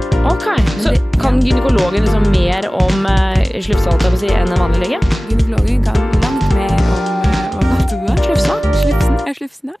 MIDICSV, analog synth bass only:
0, 0, Header, 1, 2, 480
1, 0, Start_track
1, 0, Tempo, 555556
1, 102, Time_signature, 4, 2, 24, 8
1, 8016, End_track
2, 0, Start_track
2, 0, Title_t, "Analog synth bass"
2, 0, Program_c, 0, 38
2, 104, Note_on_c, 0, 34, 104
2, 286, Note_off_c, 0, 34, 0
2, 502, Note_on_c, 0, 34, 93
2, 564, Note_off_c, 0, 34, 0
2, 742, Note_on_c, 0, 31, 88
2, 804, Note_off_c, 0, 31, 0
2, 984, Note_on_c, 0, 34, 93
2, 1045, Note_off_c, 0, 34, 0
2, 1066, Note_on_c, 0, 31, 102
2, 1246, Note_off_c, 0, 31, 0
2, 1463, Note_on_c, 0, 34, 81
2, 1524, Note_off_c, 0, 34, 0
2, 1546, Note_on_c, 0, 34, 48
2, 1608, Note_off_c, 0, 34, 0
2, 1704, Note_on_c, 0, 34, 84
2, 1765, Note_off_c, 0, 34, 0
2, 1785, Note_on_c, 0, 31, 101
2, 2148, Note_off_c, 0, 31, 0
2, 2420, Note_on_c, 0, 31, 84
2, 2483, Note_off_c, 0, 31, 0
2, 2665, Note_on_c, 0, 34, 90
2, 2726, Note_off_c, 0, 34, 0
2, 2900, Note_on_c, 0, 31, 88
2, 2962, Note_off_c, 0, 31, 0
2, 3144, Note_on_c, 0, 31, 45
2, 3176, Note_off_c, 0, 31, 0
2, 3221, Note_on_c, 0, 31, 99
2, 3341, Note_off_c, 0, 31, 0
2, 3466, Note_on_c, 0, 34, 84
2, 3584, Note_off_c, 0, 34, 0
2, 3707, Note_on_c, 0, 29, 91
2, 3824, Note_off_c, 0, 29, 0
2, 3945, Note_on_c, 0, 31, 107
2, 4126, Note_off_c, 0, 31, 0
2, 4340, Note_on_c, 0, 31, 91
2, 4402, Note_off_c, 0, 31, 0
2, 4584, Note_on_c, 0, 31, 92
2, 4645, Note_off_c, 0, 31, 0
2, 4822, Note_on_c, 0, 29, 92
2, 4884, Note_off_c, 0, 29, 0
2, 4906, Note_on_c, 0, 31, 101
2, 5087, Note_off_c, 0, 31, 0
2, 5303, Note_on_c, 0, 29, 90
2, 5364, Note_off_c, 0, 29, 0
2, 5386, Note_on_c, 0, 31, 47
2, 5448, Note_off_c, 0, 31, 0
2, 5544, Note_on_c, 0, 31, 80
2, 5605, Note_off_c, 0, 31, 0
2, 5784, Note_on_c, 0, 33, 86
2, 5845, Note_off_c, 0, 33, 0
2, 5864, Note_on_c, 0, 34, 102
2, 5982, Note_off_c, 0, 34, 0
2, 6258, Note_on_c, 0, 38, 89
2, 6322, Note_off_c, 0, 38, 0
2, 6504, Note_on_c, 0, 41, 48
2, 6536, Note_off_c, 0, 41, 0
2, 6582, Note_on_c, 0, 41, 95
2, 6764, Note_off_c, 0, 41, 0
2, 6982, Note_on_c, 0, 34, 94
2, 7044, Note_off_c, 0, 34, 0
2, 7222, Note_on_c, 0, 36, 93
2, 7284, Note_off_c, 0, 36, 0
2, 7461, Note_on_c, 0, 38, 80
2, 7523, Note_off_c, 0, 38, 0
2, 7546, Note_on_c, 0, 31, 96
2, 7663, Note_off_c, 0, 31, 0
2, 7701, Note_on_c, 0, 33, 90
2, 7763, Note_off_c, 0, 33, 0
2, 7785, Note_on_c, 0, 34, 96
2, 7903, Note_off_c, 0, 34, 0
2, 8016, End_track
0, 0, End_of_file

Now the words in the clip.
Ok, Men Så det- kan ja. gynekologen liksom mer om uh, slufsa si, enn en vanlig lege? Gynekologen kan langt mer om eh, Hva kalte du det? Slufsa. Slufsen? Er slufsen, ja.